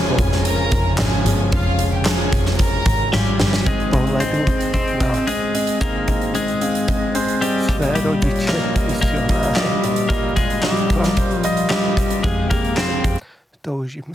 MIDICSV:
0, 0, Header, 1, 7, 480
1, 0, Start_track
1, 0, Key_signature, -4, "major"
1, 0, Tempo, 535714
1, 1368, Time_signature, 4, 2, 24, 8
1, 11829, End_track
2, 0, Start_track
2, 0, Title_t, "Violin section"
2, 0, Program_c, 0, 48
2, 0, Note_on_c, 0, 68, 90
2, 0, Note_on_c, 0, 80, 106
2, 376, Note_off_c, 0, 68, 0
2, 377, Note_off_c, 0, 80, 0
2, 401, Note_on_c, 0, 70, 101
2, 402, Note_on_c, 0, 82, 114
2, 856, Note_off_c, 0, 70, 0
2, 856, Note_off_c, 0, 82, 0
2, 887, Note_on_c, 0, 80, 98
2, 889, Note_on_c, 0, 68, 92
2, 1226, Note_off_c, 0, 80, 0
2, 1227, Note_off_c, 0, 68, 0
2, 1361, Note_on_c, 0, 77, 121
2, 1364, Note_on_c, 0, 65, 111
2, 1703, Note_off_c, 0, 77, 0
2, 1704, Note_off_c, 0, 65, 0
2, 1724, Note_on_c, 0, 67, 74
2, 1724, Note_on_c, 0, 79, 76
2, 1822, Note_off_c, 0, 67, 0
2, 1822, Note_off_c, 0, 79, 0
2, 1842, Note_on_c, 0, 68, 93
2, 1843, Note_on_c, 0, 80, 91
2, 2296, Note_off_c, 0, 68, 0
2, 2297, Note_off_c, 0, 80, 0
2, 2326, Note_on_c, 0, 70, 100
2, 2326, Note_on_c, 0, 82, 113
2, 2778, Note_off_c, 0, 70, 0
2, 2778, Note_off_c, 0, 82, 0
2, 2800, Note_on_c, 0, 80, 99
2, 2802, Note_on_c, 0, 65, 84
2, 3142, Note_off_c, 0, 80, 0
2, 3143, Note_off_c, 0, 65, 0
2, 10967, Note_on_c, 0, 79, 85
2, 10968, Note_on_c, 0, 67, 70
2, 11829, Note_off_c, 0, 67, 0
2, 11829, Note_off_c, 0, 79, 0
2, 11829, End_track
3, 0, Start_track
3, 0, Title_t, "Grand piano"
3, 0, Program_c, 1, 0
3, 0, Control_c, 1, 64, 127
3, 0, Note_on_c, 1, 53, 51
3, 0, Note_on_c, 1, 56, 47
3, 0, Note_on_c, 1, 61, 65
3, 611, Note_off_c, 1, 53, 0
3, 614, Note_off_c, 1, 56, 0
3, 617, Note_off_c, 1, 61, 0
3, 886, Note_on_c, 1, 53, 48
3, 891, Note_on_c, 1, 56, 41
3, 895, Note_on_c, 1, 61, 54
3, 1103, Note_off_c, 1, 53, 0
3, 1106, Note_off_c, 1, 56, 0
3, 1108, Note_off_c, 1, 61, 0
3, 1122, Note_on_c, 1, 53, 57
3, 1128, Note_on_c, 1, 56, 49
3, 1132, Note_on_c, 1, 61, 65
3, 1809, Note_off_c, 1, 53, 0
3, 1812, Note_off_c, 1, 56, 0
3, 1814, Note_off_c, 1, 61, 0
3, 1842, Note_on_c, 1, 53, 49
3, 1846, Note_on_c, 1, 56, 42
3, 1851, Note_on_c, 1, 61, 50
3, 2061, Note_off_c, 1, 53, 0
3, 2063, Note_off_c, 1, 56, 0
3, 2066, Note_off_c, 1, 61, 0
3, 3280, Note_on_c, 1, 60, 64
3, 3284, Note_on_c, 1, 44, 44
3, 3285, Note_on_c, 1, 51, 46
3, 3285, Note_on_c, 1, 68, 62
3, 3290, Note_on_c, 1, 75, 77
3, 3299, Control_c, 1, 64, 0
3, 3485, Control_c, 1, 64, 127
3, 3489, Note_off_c, 1, 60, 0
3, 3492, Note_off_c, 1, 68, 0
3, 3494, Note_off_c, 1, 75, 0
3, 3519, Note_on_c, 1, 60, 59
3, 3523, Note_on_c, 1, 68, 56
3, 3528, Note_on_c, 1, 75, 66
3, 3728, Note_off_c, 1, 60, 0
3, 3730, Note_off_c, 1, 68, 0
3, 3733, Note_off_c, 1, 75, 0
3, 3760, Note_on_c, 1, 60, 53
3, 3767, Note_on_c, 1, 68, 50
3, 3771, Note_on_c, 1, 75, 61
3, 3969, Note_off_c, 1, 60, 0
3, 3970, Note_off_c, 1, 44, 0
3, 3970, Note_off_c, 1, 51, 0
3, 3972, Note_off_c, 1, 68, 0
3, 3975, Note_off_c, 1, 75, 0
3, 4006, Note_on_c, 1, 60, 57
3, 4012, Note_on_c, 1, 68, 50
3, 4015, Note_on_c, 1, 75, 57
3, 4212, Note_off_c, 1, 60, 0
3, 4215, Note_off_c, 1, 68, 0
3, 4216, Note_off_c, 1, 75, 0
3, 4247, Note_on_c, 1, 60, 54
3, 4251, Note_on_c, 1, 68, 48
3, 4255, Note_on_c, 1, 75, 62
3, 4453, Note_off_c, 1, 60, 0
3, 4455, Note_off_c, 1, 68, 0
3, 4457, Note_off_c, 1, 75, 0
3, 4481, Note_on_c, 1, 60, 68
3, 4485, Note_on_c, 1, 68, 65
3, 4491, Note_on_c, 1, 75, 78
3, 4689, Note_off_c, 1, 60, 0
3, 4692, Note_off_c, 1, 68, 0
3, 4695, Note_off_c, 1, 75, 0
3, 4725, Note_on_c, 1, 60, 74
3, 4729, Note_on_c, 1, 68, 69
3, 4733, Note_on_c, 1, 75, 77
3, 4932, Note_off_c, 1, 60, 0
3, 4934, Note_off_c, 1, 68, 0
3, 4936, Note_off_c, 1, 75, 0
3, 4962, Note_on_c, 1, 60, 57
3, 4966, Note_on_c, 1, 68, 57
3, 4972, Note_on_c, 1, 75, 65
3, 5170, Note_off_c, 1, 60, 0
3, 5172, Note_off_c, 1, 68, 0
3, 5175, Note_off_c, 1, 75, 0
3, 5201, Note_on_c, 1, 60, 66
3, 5202, Note_on_c, 1, 44, 50
3, 5203, Note_on_c, 1, 51, 47
3, 5205, Note_on_c, 1, 68, 68
3, 5210, Note_on_c, 1, 75, 78
3, 5410, Note_off_c, 1, 60, 0
3, 5412, Note_off_c, 1, 68, 0
3, 5414, Note_off_c, 1, 75, 0
3, 5442, Note_on_c, 1, 60, 57
3, 5447, Note_on_c, 1, 68, 56
3, 5452, Note_on_c, 1, 75, 66
3, 5650, Note_off_c, 1, 60, 0
3, 5653, Note_off_c, 1, 68, 0
3, 5655, Note_off_c, 1, 75, 0
3, 5679, Note_on_c, 1, 60, 56
3, 5682, Note_on_c, 1, 68, 50
3, 5688, Note_on_c, 1, 75, 57
3, 5889, Note_off_c, 1, 60, 0
3, 5890, Note_off_c, 1, 44, 0
3, 5890, Note_off_c, 1, 51, 0
3, 5890, Note_off_c, 1, 68, 0
3, 5893, Note_off_c, 1, 75, 0
3, 5922, Note_on_c, 1, 60, 56
3, 5928, Note_on_c, 1, 68, 51
3, 5931, Note_on_c, 1, 77, 63
3, 6131, Note_off_c, 1, 60, 0
3, 6133, Note_off_c, 1, 68, 0
3, 6135, Note_off_c, 1, 77, 0
3, 6163, Note_on_c, 1, 60, 58
3, 6167, Note_on_c, 1, 68, 50
3, 6172, Note_on_c, 1, 75, 64
3, 6371, Note_off_c, 1, 60, 0
3, 6373, Note_off_c, 1, 68, 0
3, 6375, Note_off_c, 1, 75, 0
3, 6400, Note_on_c, 1, 60, 83
3, 6406, Note_on_c, 1, 68, 81
3, 6411, Note_on_c, 1, 72, 94
3, 6609, Note_off_c, 1, 60, 0
3, 6613, Note_off_c, 1, 68, 0
3, 6615, Note_off_c, 1, 72, 0
3, 6642, Note_on_c, 1, 60, 75
3, 6647, Note_on_c, 1, 68, 66
3, 6653, Note_on_c, 1, 75, 82
3, 6851, Note_off_c, 1, 60, 0
3, 6853, Note_off_c, 1, 68, 0
3, 6856, Note_off_c, 1, 75, 0
3, 6881, Note_on_c, 1, 53, 52
3, 6887, Note_on_c, 1, 46, 50
3, 6890, Note_on_c, 1, 75, 69
3, 6898, Control_c, 1, 64, 0
3, 6940, Note_on_c, 1, 55, 60
3, 6942, Note_off_c, 1, 53, 0
3, 7074, Control_c, 1, 64, 127
3, 7300, Note_off_c, 1, 75, 0
3, 7325, Note_off_c, 1, 55, 0
3, 7364, Note_on_c, 1, 55, 60
3, 7370, Note_on_c, 1, 65, 54
3, 7373, Note_on_c, 1, 73, 69
3, 7572, Note_off_c, 1, 46, 0
3, 7572, Note_off_c, 1, 55, 0
3, 7575, Note_off_c, 1, 65, 0
3, 7576, Note_off_c, 1, 73, 0
3, 7605, Note_on_c, 1, 55, 58
3, 7612, Note_on_c, 1, 65, 54
3, 7615, Note_on_c, 1, 75, 62
3, 7812, Note_off_c, 1, 55, 0
3, 7815, Note_off_c, 1, 65, 0
3, 7817, Note_off_c, 1, 75, 0
3, 7847, Note_on_c, 1, 55, 56
3, 7853, Note_on_c, 1, 65, 54
3, 7859, Note_on_c, 1, 75, 64
3, 8053, Note_off_c, 1, 55, 0
3, 8056, Note_off_c, 1, 65, 0
3, 8059, Note_off_c, 1, 75, 0
3, 8086, Note_on_c, 1, 55, 58
3, 8090, Note_on_c, 1, 65, 53
3, 8094, Note_on_c, 1, 75, 61
3, 8293, Note_off_c, 1, 55, 0
3, 8295, Note_off_c, 1, 65, 0
3, 8297, Note_off_c, 1, 75, 0
3, 8323, Note_on_c, 1, 55, 80
3, 8328, Note_on_c, 1, 65, 70
3, 8332, Note_on_c, 1, 75, 82
3, 8531, Note_off_c, 1, 55, 0
3, 8534, Note_off_c, 1, 65, 0
3, 8536, Note_off_c, 1, 75, 0
3, 8564, Note_on_c, 1, 55, 78
3, 8569, Note_on_c, 1, 65, 71
3, 8574, Note_on_c, 1, 75, 91
3, 8772, Note_off_c, 1, 55, 0
3, 8774, Note_off_c, 1, 65, 0
3, 8777, Note_off_c, 1, 75, 0
3, 8811, Note_on_c, 1, 55, 62
3, 8814, Note_on_c, 1, 65, 54
3, 8816, Note_on_c, 1, 46, 49
3, 8821, Note_on_c, 1, 75, 67
3, 9015, Note_off_c, 1, 55, 0
3, 9017, Note_off_c, 1, 65, 0
3, 9020, Note_off_c, 1, 75, 0
3, 9047, Note_on_c, 1, 55, 78
3, 9053, Note_on_c, 1, 65, 72
3, 9058, Note_on_c, 1, 75, 81
3, 9253, Note_off_c, 1, 55, 0
3, 9256, Note_off_c, 1, 65, 0
3, 9259, Note_off_c, 1, 75, 0
3, 9290, Note_on_c, 1, 55, 65
3, 9495, Note_off_c, 1, 55, 0
3, 9497, Note_off_c, 1, 46, 0
3, 9530, Note_on_c, 1, 55, 60
3, 9533, Note_on_c, 1, 65, 52
3, 9539, Note_on_c, 1, 75, 63
3, 9735, Note_off_c, 1, 55, 0
3, 9736, Note_off_c, 1, 65, 0
3, 9739, Note_off_c, 1, 75, 0
3, 9770, Note_on_c, 1, 55, 55
3, 9775, Note_on_c, 1, 65, 54
3, 9778, Note_on_c, 1, 70, 59
3, 9975, Note_off_c, 1, 55, 0
3, 9977, Note_off_c, 1, 65, 0
3, 9979, Note_off_c, 1, 70, 0
3, 10010, Note_on_c, 1, 55, 63
3, 10015, Note_on_c, 1, 65, 51
3, 10019, Note_on_c, 1, 72, 67
3, 10215, Note_off_c, 1, 55, 0
3, 10217, Note_off_c, 1, 65, 0
3, 10219, Note_off_c, 1, 72, 0
3, 10249, Note_on_c, 1, 55, 86
3, 10252, Note_on_c, 1, 65, 86
3, 10257, Note_on_c, 1, 75, 102
3, 10454, Note_off_c, 1, 55, 0
3, 10456, Note_off_c, 1, 65, 0
3, 10458, Note_off_c, 1, 75, 0
3, 10488, Note_on_c, 1, 55, 75
3, 10492, Note_on_c, 1, 65, 65
3, 10498, Note_on_c, 1, 75, 82
3, 10694, Note_off_c, 1, 55, 0
3, 10696, Note_off_c, 1, 65, 0
3, 10699, Note_off_c, 1, 75, 0
3, 10726, Note_on_c, 1, 55, 62
3, 10730, Note_on_c, 1, 65, 55
3, 10736, Note_on_c, 1, 75, 70
3, 10933, Note_off_c, 1, 55, 0
3, 10935, Note_off_c, 1, 65, 0
3, 10938, Note_off_c, 1, 75, 0
3, 10964, Note_on_c, 1, 56, 71
3, 10968, Note_on_c, 1, 48, 50
3, 10970, Note_on_c, 1, 67, 61
3, 10976, Note_on_c, 1, 77, 83
3, 10980, Control_c, 1, 64, 0
3, 11155, Control_c, 1, 64, 127
3, 11172, Note_off_c, 1, 56, 0
3, 11175, Note_off_c, 1, 67, 0
3, 11178, Note_off_c, 1, 77, 0
3, 11205, Note_on_c, 1, 56, 62
3, 11211, Note_on_c, 1, 67, 56
3, 11215, Note_on_c, 1, 77, 70
3, 11412, Note_off_c, 1, 56, 0
3, 11415, Note_off_c, 1, 67, 0
3, 11417, Note_off_c, 1, 77, 0
3, 11444, Note_on_c, 1, 56, 58
3, 11447, Note_on_c, 1, 67, 54
3, 11450, Note_on_c, 1, 77, 67
3, 11652, Note_off_c, 1, 56, 0
3, 11653, Note_off_c, 1, 48, 0
3, 11653, Note_off_c, 1, 67, 0
3, 11655, Note_off_c, 1, 77, 0
3, 11684, Note_on_c, 1, 56, 58
3, 11690, Note_on_c, 1, 67, 53
3, 11696, Note_on_c, 1, 77, 65
3, 11829, Note_off_c, 1, 56, 0
3, 11829, Note_off_c, 1, 67, 0
3, 11829, Note_off_c, 1, 77, 0
3, 11829, End_track
4, 0, Start_track
4, 0, Title_t, "String section"
4, 0, Program_c, 2, 48
4, 0, Note_on_c, 2, 49, 83
4, 0, Note_on_c, 2, 53, 68
4, 0, Note_on_c, 2, 65, 70
4, 0, Note_on_c, 2, 80, 89
4, 3251, Note_off_c, 2, 53, 0
4, 3251, Note_off_c, 2, 65, 0
4, 3252, Note_off_c, 2, 80, 0
4, 3253, Note_off_c, 2, 49, 0
4, 11829, End_track
5, 0, Start_track
5, 0, Title_t, "Clean electric guitar"
5, 0, Program_c, 3, 27
5, 2810, Note_on_c, 3, 55, 78
5, 3281, Note_on_c, 3, 56, 66
5, 3303, Note_off_c, 3, 55, 0
5, 3766, Note_on_c, 3, 60, 72
5, 3779, Note_off_c, 3, 56, 0
5, 4234, Note_off_c, 3, 60, 0
5, 4245, Note_on_c, 3, 60, 69
5, 4723, Note_on_c, 3, 56, 66
5, 4741, Note_off_c, 3, 60, 0
5, 5204, Note_off_c, 3, 56, 0
5, 5207, Note_on_c, 3, 58, 71
5, 5687, Note_off_c, 3, 58, 0
5, 5690, Note_on_c, 3, 56, 65
5, 6640, Note_off_c, 3, 56, 0
5, 6643, Note_on_c, 3, 55, 67
5, 6875, Note_off_c, 3, 55, 0
5, 6886, Note_on_c, 3, 55, 70
5, 6951, Note_off_c, 3, 55, 0
5, 7125, Note_on_c, 3, 55, 72
5, 7573, Note_off_c, 3, 55, 0
5, 7605, Note_on_c, 3, 58, 69
5, 8065, Note_off_c, 3, 58, 0
5, 8076, Note_on_c, 3, 58, 78
5, 8560, Note_on_c, 3, 55, 68
5, 8577, Note_off_c, 3, 58, 0
5, 9038, Note_on_c, 3, 58, 73
5, 9059, Note_off_c, 3, 55, 0
5, 9279, Note_off_c, 3, 58, 0
5, 9282, Note_on_c, 3, 56, 73
5, 9517, Note_on_c, 3, 55, 64
5, 9533, Note_off_c, 3, 56, 0
5, 10207, Note_off_c, 3, 55, 0
5, 10207, Note_on_c, 3, 53, 64
5, 10469, Note_off_c, 3, 53, 0
5, 10479, Note_on_c, 3, 55, 68
5, 10961, Note_on_c, 3, 56, 74
5, 10979, Note_off_c, 3, 55, 0
5, 11198, Note_off_c, 3, 56, 0
5, 11202, Note_on_c, 3, 58, 77
5, 11439, Note_on_c, 3, 60, 79
5, 11453, Note_off_c, 3, 58, 0
5, 11829, Note_off_c, 3, 60, 0
5, 11829, End_track
6, 0, Start_track
6, 0, Title_t, "Double bass"
6, 0, Program_c, 4, 43
6, 0, Note_on_c, 4, 29, 93
6, 132, Note_off_c, 4, 29, 0
6, 166, Note_on_c, 4, 29, 93
6, 614, Note_off_c, 4, 29, 0
6, 645, Note_on_c, 4, 29, 87
6, 870, Note_off_c, 4, 29, 0
6, 885, Note_on_c, 4, 32, 86
6, 1110, Note_off_c, 4, 32, 0
6, 1123, Note_on_c, 4, 31, 91
6, 1362, Note_off_c, 4, 31, 0
6, 1367, Note_on_c, 4, 29, 107
6, 2052, Note_off_c, 4, 29, 0
6, 2082, Note_on_c, 4, 29, 85
6, 2531, Note_off_c, 4, 29, 0
6, 2563, Note_on_c, 4, 32, 85
6, 2788, Note_off_c, 4, 32, 0
6, 2804, Note_on_c, 4, 32, 85
6, 3029, Note_off_c, 4, 32, 0
6, 3046, Note_on_c, 4, 31, 85
6, 3270, Note_off_c, 4, 31, 0
6, 10969, Note_on_c, 4, 41, 85
6, 11653, Note_off_c, 4, 41, 0
6, 11686, Note_on_c, 4, 41, 75
6, 11829, Note_off_c, 4, 41, 0
6, 11829, End_track
7, 0, Start_track
7, 0, Title_t, "Drums"
7, 165, Note_on_c, 9, 42, 69
7, 167, Note_on_c, 9, 36, 83
7, 255, Note_off_c, 9, 42, 0
7, 256, Note_off_c, 9, 36, 0
7, 288, Note_on_c, 9, 38, 35
7, 377, Note_off_c, 9, 38, 0
7, 404, Note_on_c, 9, 42, 81
7, 494, Note_off_c, 9, 42, 0
7, 642, Note_on_c, 9, 42, 81
7, 645, Note_on_c, 9, 36, 102
7, 731, Note_off_c, 9, 42, 0
7, 735, Note_off_c, 9, 36, 0
7, 876, Note_on_c, 9, 39, 86
7, 883, Note_on_c, 9, 42, 74
7, 884, Note_on_c, 9, 38, 105
7, 966, Note_off_c, 9, 39, 0
7, 972, Note_off_c, 9, 42, 0
7, 973, Note_off_c, 9, 38, 0
7, 1128, Note_on_c, 9, 42, 79
7, 1218, Note_off_c, 9, 42, 0
7, 1364, Note_on_c, 9, 42, 75
7, 1366, Note_on_c, 9, 36, 126
7, 1454, Note_off_c, 9, 42, 0
7, 1456, Note_off_c, 9, 36, 0
7, 1601, Note_on_c, 9, 42, 72
7, 1691, Note_off_c, 9, 42, 0
7, 1836, Note_on_c, 9, 39, 75
7, 1843, Note_on_c, 9, 42, 85
7, 1844, Note_on_c, 9, 38, 99
7, 1926, Note_off_c, 9, 39, 0
7, 1933, Note_off_c, 9, 42, 0
7, 1934, Note_off_c, 9, 38, 0
7, 2082, Note_on_c, 9, 42, 63
7, 2084, Note_on_c, 9, 36, 79
7, 2172, Note_off_c, 9, 42, 0
7, 2173, Note_off_c, 9, 36, 0
7, 2203, Note_on_c, 9, 38, 35
7, 2293, Note_off_c, 9, 38, 0
7, 2320, Note_on_c, 9, 42, 75
7, 2325, Note_on_c, 9, 36, 78
7, 2410, Note_off_c, 9, 42, 0
7, 2414, Note_off_c, 9, 36, 0
7, 2560, Note_on_c, 9, 42, 83
7, 2562, Note_on_c, 9, 36, 100
7, 2650, Note_off_c, 9, 42, 0
7, 2652, Note_off_c, 9, 36, 0
7, 2802, Note_on_c, 9, 38, 55
7, 2891, Note_off_c, 9, 38, 0
7, 3042, Note_on_c, 9, 38, 89
7, 3132, Note_off_c, 9, 38, 0
7, 3163, Note_on_c, 9, 38, 85
7, 3253, Note_off_c, 9, 38, 0
7, 3282, Note_on_c, 9, 42, 57
7, 3284, Note_on_c, 9, 36, 91
7, 3371, Note_off_c, 9, 42, 0
7, 3373, Note_off_c, 9, 36, 0
7, 3405, Note_on_c, 9, 42, 26
7, 3494, Note_off_c, 9, 42, 0
7, 3522, Note_on_c, 9, 42, 57
7, 3525, Note_on_c, 9, 36, 74
7, 3612, Note_off_c, 9, 42, 0
7, 3615, Note_off_c, 9, 36, 0
7, 3646, Note_on_c, 9, 42, 33
7, 3735, Note_off_c, 9, 42, 0
7, 3765, Note_on_c, 9, 42, 60
7, 3854, Note_off_c, 9, 42, 0
7, 3887, Note_on_c, 9, 42, 25
7, 3977, Note_off_c, 9, 42, 0
7, 4005, Note_on_c, 9, 36, 67
7, 4006, Note_on_c, 9, 42, 50
7, 4094, Note_off_c, 9, 36, 0
7, 4096, Note_off_c, 9, 42, 0
7, 4126, Note_on_c, 9, 42, 43
7, 4216, Note_off_c, 9, 42, 0
7, 4244, Note_on_c, 9, 42, 58
7, 4246, Note_on_c, 9, 36, 59
7, 4333, Note_off_c, 9, 42, 0
7, 4336, Note_off_c, 9, 36, 0
7, 4368, Note_on_c, 9, 42, 27
7, 4458, Note_off_c, 9, 42, 0
7, 4483, Note_on_c, 9, 42, 68
7, 4484, Note_on_c, 9, 36, 78
7, 4573, Note_off_c, 9, 42, 0
7, 4574, Note_off_c, 9, 36, 0
7, 4604, Note_on_c, 9, 42, 44
7, 4693, Note_off_c, 9, 42, 0
7, 4726, Note_on_c, 9, 42, 65
7, 4816, Note_off_c, 9, 42, 0
7, 4970, Note_on_c, 9, 42, 62
7, 5060, Note_off_c, 9, 42, 0
7, 5082, Note_on_c, 9, 42, 48
7, 5171, Note_off_c, 9, 42, 0
7, 5205, Note_on_c, 9, 42, 59
7, 5207, Note_on_c, 9, 36, 92
7, 5294, Note_off_c, 9, 42, 0
7, 5296, Note_off_c, 9, 36, 0
7, 5445, Note_on_c, 9, 42, 61
7, 5447, Note_on_c, 9, 36, 70
7, 5534, Note_off_c, 9, 42, 0
7, 5537, Note_off_c, 9, 36, 0
7, 5568, Note_on_c, 9, 42, 35
7, 5658, Note_off_c, 9, 42, 0
7, 5686, Note_on_c, 9, 42, 60
7, 5776, Note_off_c, 9, 42, 0
7, 5808, Note_on_c, 9, 42, 26
7, 5898, Note_off_c, 9, 42, 0
7, 5926, Note_on_c, 9, 42, 51
7, 6016, Note_off_c, 9, 42, 0
7, 6048, Note_on_c, 9, 42, 43
7, 6138, Note_off_c, 9, 42, 0
7, 6165, Note_on_c, 9, 42, 62
7, 6168, Note_on_c, 9, 36, 63
7, 6254, Note_off_c, 9, 42, 0
7, 6257, Note_off_c, 9, 36, 0
7, 6406, Note_on_c, 9, 42, 66
7, 6495, Note_off_c, 9, 42, 0
7, 6526, Note_on_c, 9, 42, 43
7, 6616, Note_off_c, 9, 42, 0
7, 6649, Note_on_c, 9, 42, 66
7, 6738, Note_off_c, 9, 42, 0
7, 6887, Note_on_c, 9, 36, 88
7, 6893, Note_on_c, 9, 42, 65
7, 6977, Note_off_c, 9, 36, 0
7, 6982, Note_off_c, 9, 42, 0
7, 7006, Note_on_c, 9, 42, 47
7, 7096, Note_off_c, 9, 42, 0
7, 7127, Note_on_c, 9, 42, 62
7, 7217, Note_off_c, 9, 42, 0
7, 7364, Note_on_c, 9, 42, 58
7, 7369, Note_on_c, 9, 36, 70
7, 7454, Note_off_c, 9, 42, 0
7, 7458, Note_off_c, 9, 36, 0
7, 7488, Note_on_c, 9, 42, 34
7, 7577, Note_off_c, 9, 42, 0
7, 7598, Note_on_c, 9, 39, 61
7, 7605, Note_on_c, 9, 38, 81
7, 7687, Note_off_c, 9, 39, 0
7, 7695, Note_off_c, 9, 38, 0
7, 7847, Note_on_c, 9, 36, 71
7, 7847, Note_on_c, 9, 42, 54
7, 7936, Note_off_c, 9, 42, 0
7, 7937, Note_off_c, 9, 36, 0
7, 7967, Note_on_c, 9, 42, 45
7, 8057, Note_off_c, 9, 42, 0
7, 8085, Note_on_c, 9, 42, 67
7, 8088, Note_on_c, 9, 36, 67
7, 8175, Note_off_c, 9, 42, 0
7, 8178, Note_off_c, 9, 36, 0
7, 8210, Note_on_c, 9, 42, 27
7, 8299, Note_off_c, 9, 42, 0
7, 8324, Note_on_c, 9, 42, 68
7, 8327, Note_on_c, 9, 36, 81
7, 8414, Note_off_c, 9, 42, 0
7, 8416, Note_off_c, 9, 36, 0
7, 8447, Note_on_c, 9, 42, 45
7, 8537, Note_off_c, 9, 42, 0
7, 8562, Note_on_c, 9, 39, 70
7, 8570, Note_on_c, 9, 38, 86
7, 8652, Note_off_c, 9, 39, 0
7, 8660, Note_off_c, 9, 38, 0
7, 8813, Note_on_c, 9, 42, 64
7, 8903, Note_off_c, 9, 42, 0
7, 8926, Note_on_c, 9, 42, 50
7, 9016, Note_off_c, 9, 42, 0
7, 9048, Note_on_c, 9, 42, 64
7, 9049, Note_on_c, 9, 36, 92
7, 9138, Note_off_c, 9, 42, 0
7, 9139, Note_off_c, 9, 36, 0
7, 9286, Note_on_c, 9, 42, 61
7, 9289, Note_on_c, 9, 36, 71
7, 9376, Note_off_c, 9, 42, 0
7, 9379, Note_off_c, 9, 36, 0
7, 9409, Note_on_c, 9, 42, 39
7, 9499, Note_off_c, 9, 42, 0
7, 9519, Note_on_c, 9, 39, 65
7, 9527, Note_on_c, 9, 38, 77
7, 9609, Note_off_c, 9, 39, 0
7, 9617, Note_off_c, 9, 38, 0
7, 9649, Note_on_c, 9, 42, 27
7, 9738, Note_off_c, 9, 42, 0
7, 9766, Note_on_c, 9, 42, 58
7, 9767, Note_on_c, 9, 36, 70
7, 9856, Note_off_c, 9, 42, 0
7, 9857, Note_off_c, 9, 36, 0
7, 9890, Note_on_c, 9, 38, 29
7, 9890, Note_on_c, 9, 42, 46
7, 9979, Note_off_c, 9, 38, 0
7, 9979, Note_off_c, 9, 42, 0
7, 10006, Note_on_c, 9, 42, 67
7, 10009, Note_on_c, 9, 36, 70
7, 10096, Note_off_c, 9, 42, 0
7, 10099, Note_off_c, 9, 36, 0
7, 10131, Note_on_c, 9, 42, 30
7, 10221, Note_off_c, 9, 42, 0
7, 10246, Note_on_c, 9, 42, 63
7, 10335, Note_off_c, 9, 42, 0
7, 10366, Note_on_c, 9, 42, 46
7, 10456, Note_off_c, 9, 42, 0
7, 10480, Note_on_c, 9, 39, 71
7, 10488, Note_on_c, 9, 38, 81
7, 10570, Note_off_c, 9, 39, 0
7, 10577, Note_off_c, 9, 38, 0
7, 10726, Note_on_c, 9, 36, 73
7, 10734, Note_on_c, 9, 42, 69
7, 10815, Note_off_c, 9, 36, 0
7, 10824, Note_off_c, 9, 42, 0
7, 10845, Note_on_c, 9, 42, 47
7, 10935, Note_off_c, 9, 42, 0
7, 10967, Note_on_c, 9, 42, 64
7, 10968, Note_on_c, 9, 36, 105
7, 11056, Note_off_c, 9, 42, 0
7, 11058, Note_off_c, 9, 36, 0
7, 11206, Note_on_c, 9, 42, 57
7, 11209, Note_on_c, 9, 36, 77
7, 11295, Note_off_c, 9, 42, 0
7, 11299, Note_off_c, 9, 36, 0
7, 11329, Note_on_c, 9, 42, 35
7, 11419, Note_off_c, 9, 42, 0
7, 11440, Note_on_c, 9, 39, 65
7, 11448, Note_on_c, 9, 38, 83
7, 11530, Note_off_c, 9, 39, 0
7, 11537, Note_off_c, 9, 38, 0
7, 11687, Note_on_c, 9, 36, 69
7, 11687, Note_on_c, 9, 42, 57
7, 11777, Note_off_c, 9, 36, 0
7, 11777, Note_off_c, 9, 42, 0
7, 11829, End_track
0, 0, End_of_file